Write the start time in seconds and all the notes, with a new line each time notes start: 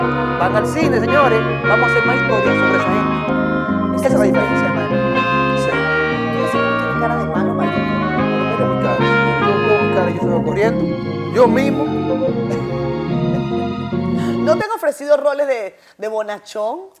Already playing: F5
0.00 C#2 C#3 G#3 B3 D#4 F4 A#4 B4 C#5 A#5 D#6
0.40 F1 B3 D#4 F4 A#4 C#5
0.81 F#1 A#3 C#4 F4 F#4 A#4 C#5 C#6
1.07 A#3 C#4 F4
1.22 C#2 A#3 C#4 F4 F#4 D#5
1.48 G#4
1.63 C#2 A#3 C#4 F4 F#4 A#4 C#5
2.04 C2 A#3 C#4 F4 F#4 C#5
2.29 C5
2.45 G#1 G#2 G#3 C4 D#4 F#4 G#4 A#4 C5 D#5 C6
2.78 C4 D#4 G#4
2.85 D#2 G#3 C4 D#4 F#4 G#4
3.11 G#4
3.27 D#2 G#3 C4 D#4 F4 F#4 C5
3.67 F#2 G#3 C4 D#4 F#4 D#5
4.08 C#2 C#3 G#3 C4 C#4 F4 C5 F5
4.34 F4 A#4
4.49 G#1 G#3 C4 C#4 F4 C5
4.74 G#4
4.89 C2 G#3 C4 C#4 F4 G#4 C5
5.15 A#1 F4 G#4 C5
5.31 C#2 G#3 C4 C#4 F4 G#4
5.72 D#2 D#3 A#3 C#4 D#4 G4 A#4 C#5 D#5 G5 C#6
6.12 A#1 A#3 C#4 D#4 G4 A#4
6.37 C5
6.53 A#1 A#3 C#4 D#4 G4 A#4 C#5
6.94 D#2 A#3 C#4 D#4 G4 D#5
7.35 G#1 G#2 G#3 C#4 D#4 F#4 G#4 C#5
7.60 C#4 F4
7.75 D#2 G#3 C#4 D#4 F#4 C#5
8.01 F#4
8.17 G#1 G#2 G#3 C4 D#4 F#4 G#4 C5 F#5 C6
8.58 C2 G#3 C4 D#4 F#4 C5
8.83 C5
8.98 C#2 C#3 G#3 A#3 C#4 F4 G#4 A#4 C#5 F5 A#5
9.39 G#1 G#3 A#3 C#4 F4 G#4 A#4
9.80 G#1 G#3 A#3 C#4 F4 A#4
10.21 C2 G#3 A#3 C#4 F4 A#4
10.46 C#2
10.62 C#2 C#3 F3 G#3 C4 C#4 D#4 F4 C5 F5 G#5 C6 C#6
10.79 E4
10.87 A#1 G#3 C4 F4
11.04 G#1 G#3 C#4 F4 A#4
11.29 G#4
11.44 F1 F#3 A3 C4 D#4 F4 F#4 A4 D#5 F#5 A5 D#6
11.86 F#1 A3 F4 F#4 F5
12.10 A1 C5
12.27 A#1 A#2 C#3 G#3 A#3 C4 C#4 F4 G#4 A#4 C#5 G#5 A#5 C#6
12.52 C2
12.60 C#4 F4 G#4
12.68 C#2 A#3 F4 G#4 C5
12.92 D#2 G#4
13.08 C#2 C#3 D#3 F3 G#3 A#3 B3 F4 A#4 D#5 B5 D#6
13.50 F#1 B3 F4 A#4 F5
13.76 F1
13.91 F#1 F3 G#3 A#3 F4 F#4 C#5 A#5 C#6
14.17 G#1 A#3 C#4 F4
14.33 A#1 A#3 F4 F#4 C#5
14.58 C2